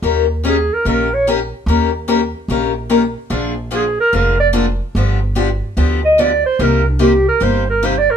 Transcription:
X:1
M:4/4
L:1/8
Q:"Swing" 1/4=146
K:Eb
V:1 name="Clarinet"
z2 A B B _d z2 | z8 | z2 A B B d z2 | z4 z e d c |
B D G B c B (3c d B |]
V:2 name="Steel-string acoustic guitar"
[E,B,_DGB] z [E,B,DGB] z [E,B,DGB] z [E,B,DGB] z | [E,B,_DGB] z [E,B,DGB] z [E,B,DGB] z [E,B,DGB] z | [D,F,B,DA] z [D,F,B,DA] z [D,F,B,DA] z [D,F,B,DA] z | [D,F,=B,DG] z [D,F,B,DG] z [D,F,B,DG] z [D,F,B,DG] z |
[C,G,B,EG] z [C,G,B,EG] z [C,G,B,EG] z [C,G,B,EG] z |]
V:3 name="Upright bass" clef=bass
E,,4 B,,,4 | E,,4 B,,,4 | B,,,4 F,,,4 | G,,,4 D,,4 |
C,,4 G,,,4 |]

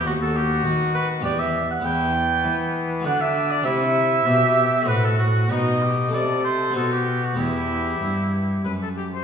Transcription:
X:1
M:3/4
L:1/16
Q:1/4=99
K:Em
V:1 name="Oboe"
F A G2 F2 B2 d e2 f | g6 z2 f e2 d | e8 B A F2 | ^d4 =d2 c2 A G2 F |
E8 z4 |]
V:2 name="Trumpet"
F8 G2 z2 | E2 B,6 D4 | E4 G4 F4 | ^D2 G2 A4 F4 |
G8 B A G c |]
V:3 name="Harpsichord"
[B,F]8 [B,GB]4 | [B,EB]8 [B,FB]4 | [Gc]8 [A,Fc]4 | [FB]4 [A,EA]4 [B,^DF]4 |
[B,EG]12 |]
V:4 name="Harpsichord" clef=bass
^D,,4 ^D,4 E,,4 | E,,4 E,4 D,4 | C,4 B,,4 A,,4 | B,,4 C,4 B,,4 |
E,,4 G,,4 F,,4 |]
V:5 name="Cello" clef=bass
^D,,4 ^D,4 E,,4 | E,,4 E,4 D,4 | C,4 B,,4 A,,4 | B,,4 C,4 B,,4 |
E,,4 G,,4 F,,4 |]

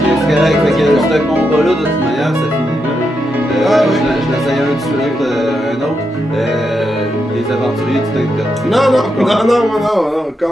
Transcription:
X:1
M:6/4
L:1/8
Q:1/4=182
K:Alyd
V:1 name="Grand piano"
g z c e z B e z c G z B | g z c e z B e z c G z B | g z c e z B e z c G z B | e z B d z A d z B G z A |
e z B d z A d z B G z A |]
V:2 name="Grand piano"
C B c G c D E c G C G D | C B c G c D E c G C G D | C B c G c D E c G C G D | D C A B G B D E z G C G |
D C A B G B D E z G C G |]
V:3 name="Violin section"
[EB]8- [EB]3 z | [EG]12- | [EG]8- [EG]3 z | [Gc]12- |
[Gc]8- [Gc]3 z |]
V:4 name="French horn"
E E E E E E E E E E E z | D D D D D D D D D D D D | D D D D D D D D D D D z | G G G G G G G G G G G G |
G G G G G G G G G G G z |]
V:5 name="Marimba" clef=bass
z D, z2 E, B, z C B, z2 E, | z D, z2 E, B, z C B, z2 E, | z D, z2 E, B, z C B, z2 E, | z D, z3 A, z B, z3 E, |
z D, z3 A, z B, z3 E, |]
V:6 name="Cello" clef=bass
C,,12 | B,,12- | B,,12 | A,,12- |
A,,12 |]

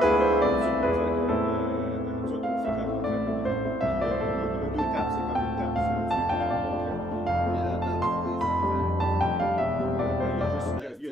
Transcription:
X:1
M:3/4
L:1/16
Q:1/4=152
K:Am
V:1 name="Grand piano"
[E^GB]2 c2 d2 e2 [EGB]4 | [CEA]8 z2 f2 | e4 d4 c4 | e2 d c A6 a2 |
a4 g4 f4 | a2 g f d6 z2 | [K:C] f6 a2 c'4 | b6 a2 g2 f2 |
e4 d2 c2 d4 |]
V:2 name="Grand piano"
[D,,^G,B,]4 [C,,A,CE]4 [E,,G,B,]4 | A,,4 [A,CE]4 [A,CE]4 | [A,,,A,,]2 [A,CE]2 [A,,,A,,]2 [A,CE]2 [A,,,A,,]2 [A,CE]2 | [C,,,C,,]2 [A,CE]2 [C,,,C,,]2 [A,CE]2 [C,,,C,,]2 [A,CE]2 |
[D,,,D,,]2 [A,CF]2 [D,,,D,,]2 [A,CF]2 [D,,,D,,]2 [A,CF]2 | [F,,,F,,]2 [A,DF]2 [F,,,F,,]2 [A,DF]2 [F,,,F,,]2 [A,DF]2 | [K:C] [F,,,F,,]2 [A,CF]2 [F,,,F,,]2 [A,CF]2 [F,,,F,,]2 [A,CF]2 | [F,,,F,,]2 [G,DG]2 [F,,,F,,]2 [G,DG]2 [F,,,F,,]2 [G,DG]2 |
[E,,,E,,]2 [G,CG]2 [E,,,E,,]2 [G,CG]2 [F,,,F,,]2 [A,DF]2 |]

